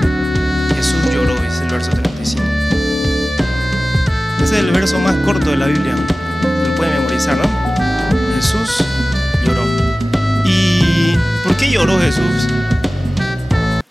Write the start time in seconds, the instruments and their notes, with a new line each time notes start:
0.00 upright bass D2, tine electric piano F#3 C4 D4, muted trumpet F#4, kick, ride, shaker
0.05 tine electric piano F#4
0.24 shaker
0.35 kick, ride, low conga, shaker
0.58 shaker
0.69 upright bass C2, snare, hi-hat pedal, ride, shaker
0.92 shaker
1.03 tine electric piano F#3 C4 D4 B4, ride, low conga, shaker
1.25 kick, shaker
1.37 upright bass E2, ride, shaker
1.60 shaker
1.69 ride, shaker
1.91 kick, ride, high conga, shaker
2.05 upright bass D2, snare, hi-hat pedal, ride, shaker
2.27 high conga, shaker
2.37 muted trumpet D5, ride, low conga, shaker
2.60 shaker
2.70 upright bass D2, tine electric piano F#3 C4 D4, kick, ride, shaker
2.74 tine electric piano A4
2.94 shaker
3.04 kick, ride, low conga, shaker
3.28 shaker
3.38 upright bass B1, muted trumpet C5, snare, hi-hat pedal, ride, shaker
3.61 shaker
3.72 ride, low conga, shaker
3.94 kick, shaker
4.06 upright bass A1, muted trumpet A4, kick, ride, shaker
4.29 shaker
4.38 tine electric piano F#3 C4 D4 A4, kick, ride, shaker
4.61 ride, high conga, shaker
4.68 muted trumpet D5
4.74 upright bass D2, muted trumpet C5, snare, hi-hat pedal, ride, shaker
4.96 high conga, shaker
5.05 upright bass C#2, tine electric piano F#3 C4 D4 E4, muted trumpet B4, ride, low conga, shaker
5.30 shaker
5.41 upright bass D2, muted trumpet A4, ride, shaker
5.64 shaker
5.75 ride, low conga, shaker
5.97 snare, ride, shaker
6.08 upright bass E2, snare, hi-hat pedal, ride, shaker
6.31 shaker
6.40 tine electric piano F#3 C4 D4 C5, ride, low conga, shaker
6.64 ride, shaker
6.77 upright bass D2, ride, shaker
6.98 shaker
7.09 ride, shaker
7.31 snare, ride, high conga, shaker
7.44 upright bass B1, tine electric piano A5, snare, hi-hat pedal, ride, shaker
7.65 tine electric piano F#5, high conga, shaker
7.76 upright bass G#1, muted trumpet G4, ride, low conga, shaker
7.99 snare, ride, shaker
8.09 upright bass A1, tine electric piano G3 B3 C4 A4, muted trumpet A4, kick, ride, shaker
8.33 shaker
8.44 kick, ride, high conga, shaker
8.66 muted trumpet B4, muted upright bass stroke, shaker
8.78 upright bass C2, snare, hi-hat pedal, ride, shaker
8.99 high conga, shaker
9.12 muted trumpet D5, ride, low conga, shaker
9.33 muted upright bass stroke, kick, shaker
9.43 upright bass A1, tine electric piano E3 A3 B3, kick, ride, shaker
9.47 tine electric piano G4, muted trumpet E5
9.67 high conga, shaker
9.78 kick, ride, shaker
10.00 ride, high conga, shaker
10.13 upright bass G#1, muted trumpet E5, snare, hi-hat pedal, ride, shaker
10.36 high conga, shaker
10.47 muted trumpet D5, ride, low conga, shaker
10.69 shaker
10.79 upright bass A1, tine electric piano D3 G3 C4 E4, muted trumpet C5, kick, ride, shaker
11.02 shaker
11.13 muted trumpet B4, kick, ride, high conga, shaker
11.36 muted upright bass stroke, shaker
11.48 upright bass G1, muted trumpet A4, snare, hi-hat pedal, ride, shaker
11.69 high conga, shaker
11.78 tine electric piano D3 A3, muted trumpet G4, low conga, shaker
11.82 tine electric piano B3 F#4, muted trumpet F#4, ride
12.03 muted upright bass stroke, kick, shaker
12.14 upright bass A1, tine electric piano D3 A3 B3 F#4, ride, shaker
12.38 high conga, shaker
12.49 ride, shaker
12.70 kick, ride, high conga, shaker
12.84 upright bass F#1, snare, hi-hat pedal, ride, shaker
13.05 high conga, shaker
13.17 upright bass B1, muted trumpet G4, ride, low conga, shaker
13.39 shaker
13.50 upright bass A1, muted trumpet A4, kick, ride, shaker
13.71 shaker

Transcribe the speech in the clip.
Jesús lloró, dice el verso 35. Ese es el verso más corto de la Biblia. Se lo puede memorizar, ¿no? Jesús lloró. ¿Y por qué lloró Jesús?